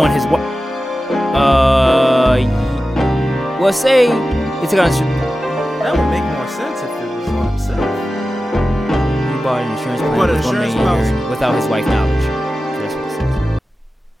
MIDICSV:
0, 0, Header, 1, 4, 480
1, 0, Start_track
1, 0, Tempo, 740741
1, 10, Time_signature, 4, 2, 24, 8
1, 8804, End_track
2, 0, Start_track
2, 0, Title_t, "String machine"
2, 0, Program_c, 0, 50
2, 0, Note_on_c, 0, 80, 79
2, 7, Note_on_c, 0, 72, 83
2, 10, Note_on_c, 0, 86, 92
2, 11, Note_on_c, 0, 77, 69
2, 944, Note_off_c, 0, 80, 0
2, 959, Note_off_c, 0, 72, 0
2, 961, Note_off_c, 0, 86, 0
2, 965, Note_on_c, 0, 82, 73
2, 966, Note_on_c, 0, 87, 89
2, 968, Note_on_c, 0, 59, 75
2, 1911, Note_off_c, 0, 77, 0
2, 1918, Note_off_c, 0, 82, 0
2, 1918, Note_off_c, 0, 87, 0
2, 1919, Note_off_c, 0, 59, 0
2, 1924, Note_on_c, 0, 74, 83
2, 1925, Note_on_c, 0, 82, 83
2, 1925, Note_on_c, 0, 86, 99
2, 1926, Note_on_c, 0, 72, 88
2, 3828, Note_off_c, 0, 74, 0
2, 3828, Note_off_c, 0, 82, 0
2, 3847, Note_on_c, 0, 77, 76
2, 3849, Note_on_c, 0, 80, 78
2, 4782, Note_off_c, 0, 72, 0
2, 4782, Note_off_c, 0, 86, 0
2, 4800, Note_off_c, 0, 80, 0
2, 4810, Note_on_c, 0, 79, 72
2, 4811, Note_on_c, 0, 56, 89
2, 4812, Note_on_c, 0, 83, 92
2, 5749, Note_off_c, 0, 77, 0
2, 5758, Note_off_c, 0, 79, 0
2, 5761, Note_off_c, 0, 56, 0
2, 5761, Note_off_c, 0, 83, 0
2, 5764, Note_on_c, 0, 72, 83
2, 5765, Note_on_c, 0, 79, 71
2, 5767, Note_on_c, 0, 81, 73
2, 5767, Note_on_c, 0, 86, 84
2, 8804, Note_off_c, 0, 72, 0
2, 8804, Note_off_c, 0, 79, 0
2, 8804, Note_off_c, 0, 81, 0
2, 8804, Note_off_c, 0, 86, 0
2, 8804, End_track
3, 0, Start_track
3, 0, Title_t, "Upright piano"
3, 0, Program_c, 1, 0
3, 0, Control_c, 1, 64, 127
3, 0, Note_on_c, 1, 53, 107
3, 3, Note_on_c, 1, 56, 95
3, 8, Note_on_c, 1, 60, 97
3, 14, Note_on_c, 1, 62, 84
3, 19, Control_c, 1, 64, 0
3, 22, Note_on_c, 1, 68, 117
3, 134, Control_c, 1, 64, 127
3, 642, Note_off_c, 1, 53, 0
3, 645, Note_off_c, 1, 56, 0
3, 648, Note_off_c, 1, 60, 0
3, 651, Note_off_c, 1, 62, 0
3, 655, Note_off_c, 1, 68, 0
3, 712, Note_on_c, 1, 53, 75
3, 718, Note_on_c, 1, 56, 82
3, 726, Note_on_c, 1, 60, 78
3, 732, Note_on_c, 1, 62, 67
3, 738, Note_on_c, 1, 68, 97
3, 838, Note_off_c, 1, 53, 0
3, 841, Note_off_c, 1, 56, 0
3, 845, Note_off_c, 1, 60, 0
3, 848, Note_off_c, 1, 62, 0
3, 851, Note_off_c, 1, 68, 0
3, 862, Note_on_c, 1, 53, 80
3, 869, Note_on_c, 1, 56, 79
3, 876, Note_on_c, 1, 60, 75
3, 883, Note_on_c, 1, 62, 66
3, 890, Note_on_c, 1, 65, 81
3, 969, Note_off_c, 1, 53, 0
3, 972, Note_off_c, 1, 56, 0
3, 976, Note_off_c, 1, 60, 0
3, 979, Note_off_c, 1, 62, 0
3, 979, Control_c, 1, 64, 0
3, 983, Note_off_c, 1, 65, 0
3, 1081, Control_c, 1, 64, 127
3, 1200, Note_on_c, 1, 53, 84
3, 1206, Note_on_c, 1, 59, 75
3, 1213, Note_on_c, 1, 61, 77
3, 1220, Note_on_c, 1, 63, 75
3, 1227, Note_on_c, 1, 70, 90
3, 1844, Note_off_c, 1, 53, 0
3, 1847, Note_off_c, 1, 59, 0
3, 1851, Note_off_c, 1, 61, 0
3, 1854, Note_off_c, 1, 63, 0
3, 1857, Note_off_c, 1, 70, 0
3, 1919, Note_on_c, 1, 51, 100
3, 1927, Note_on_c, 1, 58, 93
3, 1933, Note_on_c, 1, 60, 96
3, 1939, Control_c, 1, 64, 0
3, 1939, Note_on_c, 1, 62, 88
3, 1946, Note_on_c, 1, 67, 112
3, 2033, Control_c, 1, 64, 127
3, 2563, Note_off_c, 1, 51, 0
3, 2567, Note_off_c, 1, 58, 0
3, 2570, Note_off_c, 1, 60, 0
3, 2574, Note_off_c, 1, 62, 0
3, 2577, Note_off_c, 1, 67, 0
3, 2638, Note_on_c, 1, 51, 80
3, 2644, Note_on_c, 1, 58, 70
3, 2652, Note_on_c, 1, 60, 73
3, 2656, Note_on_c, 1, 62, 69
3, 2666, Note_on_c, 1, 67, 86
3, 3070, Note_off_c, 1, 51, 0
3, 3073, Note_off_c, 1, 58, 0
3, 3077, Note_off_c, 1, 60, 0
3, 3079, Note_off_c, 1, 62, 0
3, 3084, Note_off_c, 1, 67, 0
3, 3123, Note_on_c, 1, 51, 84
3, 3130, Note_on_c, 1, 58, 79
3, 3137, Note_on_c, 1, 60, 69
3, 3144, Note_on_c, 1, 62, 70
3, 3150, Note_on_c, 1, 67, 95
3, 3373, Note_on_c, 1, 70, 64
3, 3376, Note_on_c, 1, 65, 54
3, 3380, Note_off_c, 1, 67, 0
3, 3499, Note_off_c, 1, 70, 0
3, 3501, Note_off_c, 1, 65, 0
3, 3514, Note_on_c, 1, 72, 73
3, 3519, Note_on_c, 1, 67, 54
3, 3553, Note_off_c, 1, 51, 0
3, 3556, Note_off_c, 1, 58, 0
3, 3560, Note_off_c, 1, 60, 0
3, 3563, Note_off_c, 1, 62, 0
3, 3610, Note_off_c, 1, 72, 0
3, 3611, Note_on_c, 1, 74, 77
3, 3612, Note_off_c, 1, 67, 0
3, 3615, Note_on_c, 1, 69, 65
3, 3738, Note_off_c, 1, 74, 0
3, 3741, Note_off_c, 1, 69, 0
3, 3761, Note_on_c, 1, 75, 75
3, 3766, Note_on_c, 1, 70, 49
3, 3844, Note_on_c, 1, 53, 106
3, 3850, Note_on_c, 1, 56, 103
3, 3857, Note_on_c, 1, 60, 90
3, 3858, Control_c, 1, 64, 0
3, 3863, Note_on_c, 1, 62, 94
3, 3870, Note_on_c, 1, 68, 123
3, 3951, Control_c, 1, 64, 127
3, 3981, Note_off_c, 1, 75, 0
3, 3984, Note_off_c, 1, 70, 0
3, 4698, Note_off_c, 1, 53, 0
3, 4701, Note_off_c, 1, 56, 0
3, 4705, Note_off_c, 1, 60, 0
3, 4708, Note_off_c, 1, 62, 0
3, 4711, Note_off_c, 1, 68, 0
3, 4820, Control_c, 1, 64, 0
3, 4944, Control_c, 1, 64, 127
3, 5040, Note_on_c, 1, 53, 77
3, 5048, Note_on_c, 1, 56, 71
3, 5055, Note_on_c, 1, 59, 75
3, 5060, Note_on_c, 1, 62, 84
3, 5067, Note_on_c, 1, 67, 89
3, 5471, Note_off_c, 1, 53, 0
3, 5475, Note_off_c, 1, 56, 0
3, 5478, Note_off_c, 1, 59, 0
3, 5481, Note_off_c, 1, 62, 0
3, 5484, Note_off_c, 1, 67, 0
3, 5524, Note_on_c, 1, 53, 78
3, 5531, Note_on_c, 1, 56, 81
3, 5538, Note_on_c, 1, 59, 77
3, 5545, Note_on_c, 1, 62, 74
3, 5552, Note_on_c, 1, 67, 81
3, 5740, Note_off_c, 1, 53, 0
3, 5744, Note_off_c, 1, 56, 0
3, 5747, Note_off_c, 1, 59, 0
3, 5750, Note_off_c, 1, 62, 0
3, 5754, Note_off_c, 1, 67, 0
3, 5761, Note_on_c, 1, 51, 107
3, 5769, Note_on_c, 1, 57, 85
3, 5776, Note_on_c, 1, 60, 100
3, 5778, Control_c, 1, 64, 0
3, 5783, Note_on_c, 1, 62, 98
3, 5789, Note_on_c, 1, 67, 120
3, 5887, Control_c, 1, 64, 127
3, 6405, Note_off_c, 1, 51, 0
3, 6409, Note_off_c, 1, 57, 0
3, 6412, Note_off_c, 1, 60, 0
3, 6415, Note_off_c, 1, 62, 0
3, 6419, Note_off_c, 1, 67, 0
3, 6473, Note_on_c, 1, 51, 82
3, 6482, Note_on_c, 1, 57, 71
3, 6487, Note_on_c, 1, 60, 64
3, 6494, Note_on_c, 1, 62, 74
3, 6500, Note_on_c, 1, 69, 83
3, 6908, Note_off_c, 1, 51, 0
3, 6912, Note_off_c, 1, 57, 0
3, 6914, Note_off_c, 1, 60, 0
3, 6918, Note_off_c, 1, 62, 0
3, 6921, Note_off_c, 1, 69, 0
3, 6970, Note_on_c, 1, 51, 75
3, 6978, Note_on_c, 1, 57, 83
3, 6985, Note_on_c, 1, 60, 86
3, 6991, Note_on_c, 1, 62, 81
3, 6997, Note_on_c, 1, 67, 90
3, 7396, Note_off_c, 1, 51, 0
3, 7400, Note_off_c, 1, 57, 0
3, 7404, Note_off_c, 1, 60, 0
3, 7407, Note_off_c, 1, 62, 0
3, 7410, Note_off_c, 1, 67, 0
3, 7442, Note_on_c, 1, 51, 88
3, 7450, Note_on_c, 1, 57, 72
3, 7455, Note_on_c, 1, 60, 81
3, 7463, Note_on_c, 1, 62, 89
3, 7470, Note_on_c, 1, 67, 87
3, 7659, Note_off_c, 1, 51, 0
3, 7663, Note_off_c, 1, 57, 0
3, 7665, Note_off_c, 1, 60, 0
3, 7669, Note_off_c, 1, 62, 0
3, 7673, Note_off_c, 1, 67, 0
3, 7686, Note_on_c, 1, 51, 106
3, 7694, Note_on_c, 1, 57, 100
3, 7699, Note_on_c, 1, 60, 99
3, 7705, Note_on_c, 1, 62, 94
3, 7713, Note_on_c, 1, 67, 122
3, 8539, Note_off_c, 1, 51, 0
3, 8543, Note_off_c, 1, 57, 0
3, 8546, Note_off_c, 1, 60, 0
3, 8549, Note_off_c, 1, 62, 0
3, 8553, Note_off_c, 1, 67, 0
3, 8804, End_track
4, 0, Start_track
4, 0, Title_t, "Upright bass"
4, 0, Program_c, 2, 32
4, 20, Note_on_c, 2, 38, 93
4, 236, Note_off_c, 2, 38, 0
4, 873, Note_on_c, 2, 38, 94
4, 966, Note_off_c, 2, 38, 0
4, 980, Note_on_c, 2, 37, 102
4, 1196, Note_off_c, 2, 37, 0
4, 1461, Note_on_c, 2, 32, 107
4, 1677, Note_off_c, 2, 32, 0
4, 1700, Note_on_c, 2, 34, 83
4, 1939, Note_off_c, 2, 34, 0
4, 1939, Note_on_c, 2, 36, 100
4, 2155, Note_off_c, 2, 36, 0
4, 2793, Note_on_c, 2, 38, 94
4, 2886, Note_off_c, 2, 38, 0
4, 3139, Note_on_c, 2, 36, 83
4, 3355, Note_off_c, 2, 36, 0
4, 3856, Note_on_c, 2, 38, 95
4, 4074, Note_off_c, 2, 38, 0
4, 4712, Note_on_c, 2, 38, 99
4, 4806, Note_off_c, 2, 38, 0
4, 4817, Note_on_c, 2, 31, 91
4, 5035, Note_off_c, 2, 31, 0
4, 5538, Note_on_c, 2, 29, 92
4, 5658, Note_off_c, 2, 29, 0
4, 5780, Note_on_c, 2, 36, 86
4, 5996, Note_off_c, 2, 36, 0
4, 6633, Note_on_c, 2, 38, 88
4, 6726, Note_off_c, 2, 38, 0
4, 6979, Note_on_c, 2, 36, 81
4, 7195, Note_off_c, 2, 36, 0
4, 7697, Note_on_c, 2, 36, 90
4, 7914, Note_off_c, 2, 36, 0
4, 8554, Note_on_c, 2, 36, 98
4, 8646, Note_off_c, 2, 36, 0
4, 8659, Note_on_c, 2, 33, 87
4, 8804, Note_off_c, 2, 33, 0
4, 8804, End_track
0, 0, End_of_file